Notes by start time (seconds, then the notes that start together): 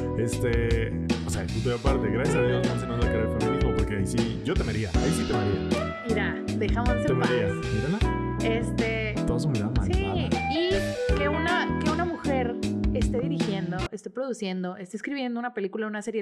Already playing: E1 B3 D4 F#4 B4
0.32 G#1, closed hi-hat
0.53 kick
0.71 kick, closed hi-hat
0.92 E2
1.09 snare, closed hi-hat
1.31 snare
1.48 B1, open hi-hat
1.86 B1 B3 D4 F#4 B4, kick, closed hi-hat
2.23 B3 D4 F#4 G#4, closed hi-hat
2.29 B4
2.45 B1 C#5
2.63 snare, closed hi-hat
2.68 E5
3.01 E2 B3 D4 F#4 B4, kick, closed hi-hat
3.06 C#5
3.40 B1 C#4 D#4 F#4 A4, closed hi-hat
3.46 A4
3.61 kick
3.79 kick, closed hi-hat
3.99 B1
4.18 snare, closed hi-hat
4.56 D#2, kick, open hi-hat
4.94 E2 G#3 B3 D4 F#4, kick, crash
5.32 G#3 B3 D4 F#4, closed hi-hat
5.53 E2
5.71 E5, snare, closed hi-hat
6.09 E2 G#3 B3 D4 F#4, closed hi-hat
6.48 G#2, closed hi-hat
6.69 kick
6.86 D5, kick, closed hi-hat
7.07 E3 G4
7.24 snare, closed hi-hat
7.28 B4
7.49 G4
7.62 B1, snare, open hi-hat
8.01 B1 G#3 B3 D4 E4 F#4, kick, closed hi-hat
8.38 G#3 B3 D4 E4, closed hi-hat
8.61 B1
8.78 snare, closed hi-hat
9.15 E3 G#3 B3 D4 E4, closed hi-hat
9.55 G#2, closed hi-hat
9.76 kick
9.93 kick, closed hi-hat
10.15 E2
10.31 G5, snare, closed hi-hat
10.55 E5
10.70 G#2 D5, snare, open hi-hat
10.95 B4
11.09 E2 G#3 B3 D4 G4 G#4, kick, closed hi-hat
11.33 E4
11.47 G#3 B3 D4 E4 F#4, snare, closed hi-hat
11.69 E2
11.86 snare, closed hi-hat
12.24 E2 G#3 B3 D4 F#4, closed hi-hat
12.63 G#2, closed hi-hat
12.84 kick
13.01 kick, closed hi-hat
13.22 E3
13.40 snare, closed hi-hat
13.78 B1 G4, snare, open hi-hat